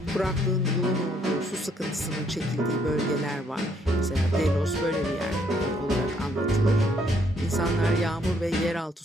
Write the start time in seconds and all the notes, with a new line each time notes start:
0.07 D#3, snare
0.23 C#3, snare
0.35 C3, brush sweep, snare
0.65 snare
0.82 G3 B3 C#4 D#4 F#4, snare
0.94 brush sweep, snare
1.23 G3 B3 C#4 D#4 F#4, snare
1.40 snare
1.52 brush sweep, snare
1.81 snare
1.98 C#3, snare
2.10 brush sweep, snare
2.28 D#3
2.40 B2, snare
2.57 G#3 A#3 B3 D#4 F4
2.69 brush sweep, snare
2.87 C#3
2.98 G#3 A#3 B3 D#4 F4, snare
3.15 snare
3.27 brush sweep, snare
3.57 snare
3.85 D#2 F#3 G#3 C#4 F4, brush sweep, kick, snare
4.15 F2, kick, snare, hi-hat pedal
4.25 snare
4.32 F#3 G#3 C#4 D#4, snare
4.34 D#5, snare
4.44 F#2 C#5, brush sweep, kick, snare
4.63 F4
4.73 D#2 A#4, kick, snare, hi-hat pedal
4.91 C#5, snare
5.02 E2 D5, brush sweep, kick, snare
5.20 C#5, snare
5.31 F#2 B4, kick, snare, hi-hat pedal
5.48 G#3 B3 D4 F#4 A#4, snare
5.60 D2 G#4, brush sweep, kick, snare
5.78 muted upright bass stroke
5.89 B1 G#3 B3 D4 F#4, kick, snare, hi-hat pedal
6.07 muted upright bass stroke, snare
6.19 F#1, brush sweep, kick, snare
6.35 G#3 A#3 C#4 F4
6.48 G#1, kick, snare, hi-hat pedal
6.64 G#3 A#3 C#4 F4, snare
6.78 A#1 C#4 G#4 A#4 C#5, brush sweep, kick, snare
6.98 D#4 D#5
7.07 F#1, kick, snare, hi-hat pedal
7.36 F1, brush sweep, kick, snare
7.52 G#3 B3 D#4 F4
7.65 G#1, kick, snare, hi-hat pedal
7.82 G#3 A#3 D4 F4, snare
7.94 A#1, brush sweep, kick, snare
8.23 F2, kick, snare, hi-hat pedal
8.52 D#2, snare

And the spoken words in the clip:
kuraklığın yoğun olduğu, su sıkıntısının çekildiği bölgeler var. Mesela Delos böyle bir yer e, olarak anlatılır. İnsanlar yağmur ve yeraltı